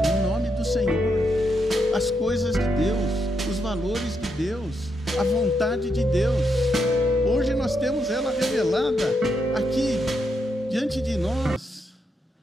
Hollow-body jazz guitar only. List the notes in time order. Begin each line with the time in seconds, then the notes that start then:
Already playing: A3 D4 F#4
0.88 A3 D4 F#4
2.55 G3 B3
2.59 F4
6.74 A3 D4 E4
9.22 A3 C4 G4
11.45 D3
11.50 C4